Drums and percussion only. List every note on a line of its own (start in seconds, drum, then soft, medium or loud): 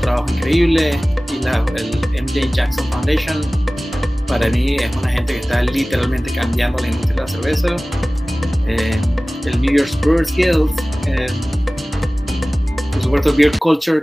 0.03 kick loud
0.03 cross-stick loud
0.03 closed hi-hat medium
0.03 high conga loud
0.03 shekere soft
0.17 closed hi-hat soft
0.28 open hi-hat medium
0.28 low conga loud
0.28 shekere medium
0.42 cross-stick medium
0.42 closed hi-hat soft
0.42 high conga medium
0.42 djembe tone medium
0.42 low conga medium
0.42 shekere medium
0.53 kick loud
0.53 closed hi-hat medium
0.53 shekere soft
0.78 cross-stick medium
0.78 open hi-hat medium
0.78 shekere medium
0.92 closed hi-hat soft
0.92 mid tom medium
0.92 djembe slap loud
0.92 djembe bass medium
0.92 shekere medium
1.03 kick loud
1.03 closed hi-hat medium
1.03 shekere soft
1.17 cross-stick medium
1.28 open hi-hat medium
1.28 djembe slap medium
1.28 shekere loud
1.42 closed hi-hat soft
1.42 djembe tone medium
1.42 shekere soft
1.52 kick loud
1.52 closed hi-hat medium
1.52 djembe slap medium
1.52 shekere soft
1.67 cross-stick medium
1.67 closed hi-hat soft
1.67 high conga medium
1.67 low conga loud
1.78 open hi-hat loud
1.78 djembe tone medium
1.78 shekere loud
1.92 closed hi-hat soft
1.92 mid tom medium
1.92 high conga loud
1.92 shekere soft
2.02 kick loud
2.02 cross-stick loud
2.02 closed hi-hat medium
2.02 high conga loud
2.02 shekere soft
2.17 closed hi-hat soft
2.28 open hi-hat medium
2.28 shekere loud
2.42 cross-stick medium
2.42 closed hi-hat soft
2.42 djembe tone medium
2.42 high conga medium
2.42 shekere medium
2.53 kick loud
2.53 closed hi-hat medium
2.53 shekere soft
2.68 high conga medium
2.78 cross-stick loud
2.78 open hi-hat medium
2.78 shekere loud
2.92 closed hi-hat soft
2.92 djembe slap loud
2.92 djembe bass medium
2.92 shekere medium
3.03 kick loud
3.03 closed hi-hat medium
3.03 mid tom medium
3.03 low conga medium
3.03 shekere soft
3.17 cross-stick medium
3.28 mid tom medium
3.28 open hi-hat medium
3.28 djembe tone medium
3.28 high conga medium
3.28 shekere loud
3.42 closed hi-hat soft
3.42 djembe tone loud
3.42 shekere medium
3.53 kick loud
3.53 closed hi-hat medium
3.53 low conga medium
3.53 shekere soft
3.68 cross-stick loud
3.68 closed hi-hat soft
3.77 open hi-hat loud
3.77 high conga loud
3.77 shekere loud
3.93 closed hi-hat soft
3.93 mid tom medium
3.93 djembe slap loud
3.93 shekere medium
4.03 kick loud
4.03 cross-stick loud
4.03 closed hi-hat medium
4.03 high conga loud
4.03 shekere soft
4.18 closed hi-hat soft
4.28 open hi-hat medium
4.28 low conga loud
4.28 shekere loud
4.42 cross-stick medium
4.42 closed hi-hat soft
4.42 high conga medium
4.42 djembe tone medium
4.42 low conga medium
4.42 shekere medium
4.53 kick loud
4.53 closed hi-hat medium
4.53 shekere soft
4.68 closed hi-hat soft
4.78 cross-stick loud
4.78 open hi-hat medium
4.78 shekere medium
4.92 closed hi-hat soft
4.92 mid tom medium
4.92 djembe slap loud
4.92 djembe bass loud
4.92 shekere medium
5.03 kick loud
5.03 closed hi-hat medium
5.18 kick medium
5.18 cross-stick medium
5.28 open hi-hat medium
5.28 djembe slap medium
5.28 shekere loud
5.42 closed hi-hat soft
5.42 djembe tone medium
5.42 shekere medium
5.53 kick loud
5.53 closed hi-hat medium
5.53 djembe slap medium
5.53 shekere soft
5.67 cross-stick loud
5.67 closed hi-hat soft
5.67 high conga medium
5.67 low conga medium
5.78 open hi-hat medium
5.78 djembe tone medium
5.78 shekere loud
5.93 closed hi-hat soft
5.93 mid tom medium
5.93 high conga loud
5.93 shekere medium
6.03 kick loud
6.03 cross-stick loud
6.03 closed hi-hat medium
6.03 high conga loud
6.18 closed hi-hat soft
6.28 open hi-hat medium
6.28 shekere medium
6.42 cross-stick medium
6.42 closed hi-hat soft
6.42 high conga medium
6.42 djembe tone medium
6.42 shekere medium
6.53 kick loud
6.53 closed hi-hat medium
6.53 shekere soft
6.68 high conga medium
6.78 cross-stick medium
6.78 open hi-hat medium
6.78 shekere medium
6.92 closed hi-hat soft
6.92 djembe slap loud
6.92 djembe bass medium
6.92 shekere soft
7.03 kick loud
7.03 closed hi-hat medium
7.03 mid tom medium
7.03 low conga medium
7.17 cross-stick medium
7.27 mid tom medium
7.27 open hi-hat medium
7.27 high conga medium
7.27 djembe tone medium
7.27 shekere loud
7.42 closed hi-hat soft
7.42 djembe tone medium
7.42 shekere medium
7.53 kick loud
7.53 closed hi-hat medium
7.53 low conga medium
7.68 cross-stick medium
7.68 closed hi-hat soft
7.78 open hi-hat medium
7.78 high conga loud
7.78 shekere medium
7.92 closed hi-hat soft
7.92 mid tom medium
7.92 djembe slap loud
7.92 shekere medium
8.03 kick loud
8.03 cross-stick medium
8.03 closed hi-hat medium
8.03 high conga loud
8.03 shekere soft
8.18 closed hi-hat soft
8.28 open hi-hat medium
8.28 low conga medium
8.28 shekere medium
8.42 cross-stick medium
8.42 closed hi-hat soft
8.42 djembe tone medium
8.42 high conga medium
8.42 low conga medium
8.42 shekere medium
8.53 kick loud
8.53 closed hi-hat medium
8.78 cross-stick medium
8.78 open hi-hat medium
8.78 shekere medium
8.92 closed hi-hat soft
8.92 mid tom medium
8.92 djembe slap loud
8.92 djembe bass loud
8.92 shekere medium
9.03 kick loud
9.03 closed hi-hat medium
9.18 cross-stick medium
9.27 open hi-hat medium
9.27 djembe slap medium
9.27 shekere medium
9.43 closed hi-hat soft
9.43 djembe tone medium
9.43 shekere medium
9.53 kick loud
9.53 closed hi-hat medium
9.53 djembe slap medium
9.53 shekere soft
9.67 cross-stick medium
9.67 closed hi-hat soft
9.67 high conga medium
9.67 low conga medium
9.78 open hi-hat medium
9.78 djembe tone medium
9.78 shekere loud
9.92 closed hi-hat soft
9.92 mid tom medium
9.92 high conga loud
9.92 shekere soft
10.03 kick loud
10.03 cross-stick medium
10.03 closed hi-hat medium
10.03 high conga loud
10.03 shekere soft
10.17 closed hi-hat soft
10.28 open hi-hat medium
10.28 shekere medium
10.42 cross-stick medium
10.42 closed hi-hat soft
10.42 djembe tone medium
10.42 high conga medium
10.42 shekere soft
10.53 kick loud
10.53 closed hi-hat medium
10.68 high conga medium
10.78 cross-stick medium
10.78 open hi-hat medium
10.78 shekere medium
10.92 closed hi-hat soft
10.92 djembe slap loud
10.92 djembe bass loud
10.92 shekere soft
11.03 kick loud
11.03 closed hi-hat medium
11.03 mid tom medium
11.03 low conga medium
11.03 shekere soft
11.17 cross-stick medium
11.28 mid tom medium
11.28 open hi-hat medium
11.28 high conga medium
11.28 djembe tone medium
11.28 shekere medium
11.42 closed hi-hat soft
11.42 djembe tone medium
11.42 shekere medium
11.53 kick loud
11.53 closed hi-hat medium
11.53 low conga medium
11.67 cross-stick medium
11.67 closed hi-hat soft
11.77 open hi-hat medium
11.77 high conga loud
11.77 shekere medium
11.92 closed hi-hat soft
11.92 mid tom medium
11.92 djembe slap loud
11.92 shekere soft
12.02 kick loud
12.02 cross-stick medium
12.02 closed hi-hat medium
12.02 high conga loud
12.18 closed hi-hat soft
12.28 open hi-hat medium
12.28 low conga loud
12.28 shekere medium
12.42 cross-stick medium
12.42 closed hi-hat soft
12.42 djembe tone medium
12.42 high conga medium
12.42 low conga medium
12.42 shekere soft
12.53 kick loud
12.53 closed hi-hat medium
12.66 closed hi-hat soft
12.66 high conga medium
12.78 cross-stick medium
12.78 open hi-hat loud
12.78 shekere medium
12.93 closed hi-hat soft
12.93 mid tom medium
12.93 djembe slap loud
12.93 djembe bass loud
12.93 shekere soft
13.03 kick loud
13.03 closed hi-hat medium
13.03 shekere soft
13.17 kick medium
13.17 cross-stick medium
13.28 open hi-hat medium
13.28 djembe slap medium
13.28 high conga medium
13.28 shekere medium
13.42 closed hi-hat soft
13.42 djembe tone medium
13.42 shekere medium
13.53 kick loud
13.53 snare medium
13.53 closed hi-hat medium
13.53 djembe slap medium
13.53 shekere soft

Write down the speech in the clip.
trabajo increíble. Y la, el MJ Jackson Foundation, para mí es una gente que está literalmente cambiando la industria de la cerveza. Eh, el New York Brewers Guild, eh, por supuesto, Beer Culture,